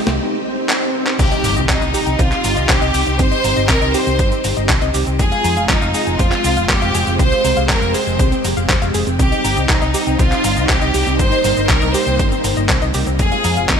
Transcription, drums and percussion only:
0.07 snare, closed hi-hat, cabasa
0.69 clap
1.07 clap
1.19 kick, closed hi-hat, crash, cabasa
1.32 closed hi-hat, cabasa
1.44 open hi-hat, cabasa
1.57 closed hi-hat, cabasa
1.69 kick, clap, closed hi-hat, cabasa
1.82 closed hi-hat, cabasa
1.94 open hi-hat, cabasa
2.07 closed hi-hat, cabasa
2.19 kick, closed hi-hat, cabasa
2.32 clap, closed hi-hat, cabasa
2.44 open hi-hat, cabasa
2.57 closed hi-hat, cabasa
2.69 kick, clap, closed hi-hat, cabasa
2.82 closed hi-hat, cabasa
2.94 open hi-hat, cabasa
3.07 closed hi-hat, cabasa
3.19 kick, closed hi-hat, cabasa
3.32 closed hi-hat, cabasa
3.44 open hi-hat, cabasa
3.57 closed hi-hat, cabasa
3.69 kick, clap, closed hi-hat, cabasa
3.82 closed hi-hat, cabasa
3.94 open hi-hat, cabasa
4.07 closed hi-hat, cabasa
4.19 kick, closed hi-hat, cabasa
4.32 closed hi-hat, cabasa
4.44 open hi-hat, cabasa
4.57 closed hi-hat, cabasa
4.69 kick, clap, closed hi-hat, cabasa
4.82 closed hi-hat, cabasa
4.94 open hi-hat, cabasa
5.07 closed hi-hat, cabasa
5.19 kick, closed hi-hat, cabasa
5.32 closed hi-hat, cabasa
5.44 open hi-hat, cabasa
5.57 closed hi-hat, cabasa
5.69 kick, clap, closed hi-hat, cabasa
5.82 closed hi-hat, cabasa
5.94 open hi-hat, cabasa
6.07 closed hi-hat, cabasa
6.19 kick, closed hi-hat, cabasa
6.32 clap, closed hi-hat, cabasa
6.44 open hi-hat, cabasa
6.57 closed hi-hat, cabasa
6.69 kick, clap, closed hi-hat, cabasa
6.82 closed hi-hat, cabasa
6.95 open hi-hat, cabasa
7.07 closed hi-hat, cabasa
7.19 kick, closed hi-hat, cabasa
7.32 closed hi-hat, cabasa
7.45 open hi-hat, cabasa
7.57 closed hi-hat, cabasa
7.69 kick, clap, closed hi-hat, cabasa
7.82 closed hi-hat, cabasa
7.94 open hi-hat, cabasa
8.07 closed hi-hat, cabasa
8.19 kick, closed hi-hat, cabasa
8.32 closed hi-hat, cabasa
8.45 open hi-hat, cabasa
8.57 closed hi-hat, cabasa
8.69 kick, clap, closed hi-hat, cabasa
8.82 closed hi-hat, cabasa
8.94 open hi-hat, cabasa
9.07 closed hi-hat, cabasa
9.19 kick, closed hi-hat, cabasa
9.32 closed hi-hat, cabasa
9.45 open hi-hat, cabasa
9.57 closed hi-hat, cabasa
9.69 kick, clap, closed hi-hat, cabasa
9.82 closed hi-hat, cabasa
9.94 open hi-hat, cabasa
10.07 closed hi-hat, cabasa
10.19 kick, closed hi-hat, cabasa
10.32 clap, closed hi-hat, cabasa
10.44 open hi-hat, cabasa
10.57 closed hi-hat, cabasa
10.69 kick, clap, closed hi-hat, cabasa
10.82 closed hi-hat, cabasa
10.94 open hi-hat, cabasa
11.07 closed hi-hat, cabasa
11.19 kick, closed hi-hat, cabasa
11.32 closed hi-hat, cabasa
11.44 open hi-hat, cabasa
11.57 closed hi-hat, cabasa
11.69 kick, clap, closed hi-hat, cabasa
11.82 closed hi-hat, cabasa
11.94 open hi-hat, cabasa
12.07 closed hi-hat, cabasa
12.19 kick, closed hi-hat, cabasa
12.32 closed hi-hat, cabasa
12.44 open hi-hat, cabasa
12.57 closed hi-hat, cabasa
12.69 kick, clap, closed hi-hat, cabasa
12.82 closed hi-hat, cabasa
12.94 open hi-hat, cabasa
13.07 closed hi-hat, cabasa
13.19 kick, closed hi-hat, cabasa
13.32 closed hi-hat, cabasa
13.44 open hi-hat, cabasa
13.57 closed hi-hat, cabasa
13.69 kick, clap, closed hi-hat, cabasa

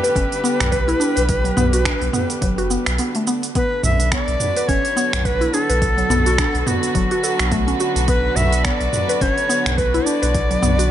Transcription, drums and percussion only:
0.04 open hi-hat, cabasa
0.16 kick, open hi-hat, cabasa
0.32 open hi-hat
0.45 cabasa
0.60 finger snap, mid tom, open hi-hat, cabasa
0.72 kick, open hi-hat, cabasa
0.89 open hi-hat
1.01 cabasa
1.17 open hi-hat, cabasa
1.29 kick, open hi-hat, cabasa
1.45 open hi-hat
1.57 mid tom, cabasa
1.73 open hi-hat, cabasa
1.85 finger snap, kick, open hi-hat, cabasa
2.01 open hi-hat
2.14 mid tom, cabasa
2.30 open hi-hat, cabasa
2.42 kick, open hi-hat, cabasa
2.58 open hi-hat
2.71 cabasa
2.86 finger snap, open hi-hat, cabasa
2.98 open hi-hat, cabasa
3.15 open hi-hat
3.27 cabasa
3.43 open hi-hat, cabasa
3.55 kick, open hi-hat, cabasa
3.83 mid tom, cabasa
4.00 open hi-hat, cabasa
4.12 finger snap, kick, open hi-hat, cabasa
4.28 open hi-hat
4.40 mid tom, cabasa
4.57 open hi-hat, cabasa
4.69 kick, open hi-hat, cabasa
4.85 open hi-hat
4.97 cabasa
5.13 finger snap, mid tom, open hi-hat, cabasa
5.25 kick, open hi-hat, cabasa
5.41 open hi-hat
5.54 cabasa
5.70 open hi-hat, cabasa
5.82 kick, open hi-hat, cabasa
5.98 open hi-hat
6.10 mid tom, cabasa
6.26 open hi-hat, cabasa
6.38 finger snap, kick, open hi-hat, cabasa
6.55 open hi-hat
6.67 mid tom, cabasa
6.83 open hi-hat, cabasa
6.95 kick, open hi-hat, cabasa
7.11 open hi-hat
7.24 cabasa
7.39 finger snap, open hi-hat, cabasa
7.52 kick, open hi-hat, cabasa
7.68 open hi-hat
7.80 cabasa
7.96 open hi-hat, cabasa
8.08 kick, open hi-hat, cabasa
8.36 mid tom, cabasa
8.53 open hi-hat, cabasa
8.65 finger snap, kick, open hi-hat, cabasa
8.81 open hi-hat
8.93 mid tom, cabasa
9.09 open hi-hat, cabasa
9.21 kick, open hi-hat, cabasa
9.38 open hi-hat
9.50 cabasa
9.66 finger snap, mid tom, open hi-hat, cabasa
9.78 kick, open hi-hat, cabasa
9.94 open hi-hat
10.07 cabasa
10.23 open hi-hat, cabasa
10.35 kick, open hi-hat, cabasa
10.51 open hi-hat
10.63 mid tom, cabasa
10.79 open hi-hat, cabasa

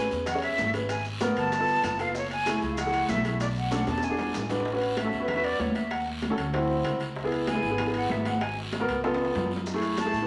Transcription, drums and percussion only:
0.11 high bongo, high conga, short guiro, maracas
0.26 high bongo, high conga, low conga, high timbale, long guiro, maracas
0.42 high conga, high timbale, maracas
0.58 high bongo, low bongo, high conga, low timbale, short guiro, maracas
0.73 high bongo, high timbale, short guiro, maracas
0.89 high bongo, high conga, high timbale, long guiro, maracas
1.05 high conga, maracas
1.21 high bongo, high conga, high timbale, low timbale, short guiro, maracas
1.36 high bongo, high conga, high timbale, short guiro, maracas
1.52 high bongo, high conga, high timbale, long guiro, maracas
1.68 high conga, maracas
1.83 high bongo, low bongo, high conga, high timbale, low timbale, short guiro, maracas
1.99 high bongo, high conga, high timbale, short guiro, maracas
2.15 high bongo, high conga, long guiro, maracas
2.31 high conga, high timbale, maracas
2.46 high bongo, high conga, high timbale, low timbale, short guiro, maracas
2.62 high bongo, short guiro, maracas
2.77 high bongo, high conga, low conga, high timbale, long guiro, maracas
2.93 high conga, high timbale, maracas
3.09 high bongo, low bongo, high conga, low timbale, short guiro, maracas
3.24 high bongo, high timbale, short guiro, maracas
3.40 high bongo, high conga, high timbale, long guiro, maracas
3.56 high conga, maracas
3.71 high bongo, high conga, high timbale, low timbale, short guiro, maracas
3.87 high bongo, high conga, high timbale, short guiro, maracas
3.98 high bongo
4.03 high conga, high timbale, long guiro, maracas
4.19 high conga, low timbale, maracas
4.34 low timbale, short guiro, maracas
4.39 low bongo
4.49 low bongo, low timbale, short guiro, maracas
4.60 low bongo
4.65 high bongo, long guiro
4.81 high conga, high timbale
4.96 high bongo, high conga, high timbale, low timbale, short guiro
5.12 high bongo, high conga, short guiro
5.28 high bongo, high conga, low conga, high timbale, long guiro
5.44 high conga, high timbale
5.59 high bongo, low bongo, high conga, low timbale, short guiro
5.75 high bongo, high timbale, short guiro
5.91 high bongo, high conga, high timbale, long guiro
6.07 high conga
6.22 high bongo, high conga, high timbale, low timbale, short guiro
6.38 high bongo, high conga, high timbale, short guiro
6.53 high bongo, high conga, high timbale, long guiro
6.69 high conga
6.84 high bongo, low bongo, high timbale, low timbale, short guiro
7.00 high bongo, high conga, high timbale, short guiro
7.16 high bongo, high conga, long guiro
7.32 high conga, high timbale
7.47 high bongo, high conga, high timbale, low timbale, short guiro
7.63 high bongo, high conga, short guiro
7.78 high bongo, high conga, low conga, high timbale, long guiro
7.94 high conga, high timbale
8.10 high bongo, low bongo, high conga, low timbale, short guiro
8.25 high bongo, high conga, high timbale, short guiro
8.41 high bongo, high timbale, long guiro
8.57 high conga
8.72 high bongo, high conga, high timbale, low timbale, short guiro
8.88 high bongo, high conga, high timbale, short guiro
9.04 high bongo, high conga, high timbale, long guiro
9.14 high timbale
9.20 high conga
9.25 high timbale
9.35 high bongo, low bongo, low timbale, short guiro
9.46 low timbale
9.51 high bongo, short guiro
9.56 low timbale
9.66 high bongo, long guiro, maracas
9.82 high conga, high timbale, maracas
9.97 high bongo, high conga, high timbale, low timbale, short guiro, maracas
10.13 high bongo, high conga, short guiro, maracas

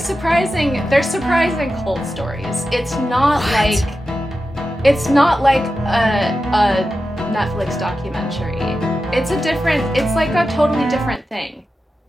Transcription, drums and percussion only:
0.05 darbuka tek
0.31 darbuka tek
0.43 darbuka tek
0.54 darbuka dum
0.67 darbuka tek
0.78 darbuka tek
1.00 darbuka tek
1.10 darbuka tek
1.22 darbuka tek
1.34 darbuka tek
1.47 darbuka tek
1.70 darbuka tek, darbuka dum
1.83 darbuka tek
1.96 darbuka tek
2.07 darbuka tek
2.19 darbuka dum
2.32 darbuka tek
2.44 darbuka tek
2.56 darbuka tek
2.66 darbuka tek
2.79 darbuka tek
2.92 darbuka tek
3.04 darbuka tek
3.15 darbuka dum
3.28 darbuka tek
3.40 darbuka tek
3.50 darbuka tek
3.62 darbuka tek
3.71 darbuka tek
3.82 darbuka tek
3.96 darbuka tek
4.08 darbuka tek
4.20 darbuka tek
4.31 darbuka tek, darbuka dum
4.45 darbuka tek
4.57 darbuka tek
4.68 darbuka tek
4.79 darbuka dum
5.06 darbuka tek
5.28 darbuka tek
5.42 darbuka tek
5.54 darbuka tek
5.66 darbuka tek
5.76 darbuka dum
6.01 darbuka tek
6.23 darbuka tek
6.33 darbuka tek
6.43 darbuka tek
6.57 darbuka tek
6.70 darbuka tek
6.80 darbuka tek
6.91 darbuka tek
7.05 darbuka tek
7.18 darbuka tek
7.29 darbuka tek
7.40 darbuka dum
7.66 darbuka tek
7.88 darbuka tek
8.01 darbuka tek
8.14 darbuka tek
8.26 darbuka tek
8.36 darbuka dum
8.60 darbuka tek
8.82 darbuka tek
8.93 darbuka tek
9.03 darbuka tek
9.16 darbuka tek
9.30 darbuka tek
9.41 darbuka tek
9.52 darbuka tek
9.65 darbuka tek
9.78 darbuka tek
9.89 darbuka tek
10.00 darbuka dum
10.48 darbuka tek
10.61 darbuka tek
10.73 darbuka tek
10.84 darbuka tek
10.95 darbuka dum

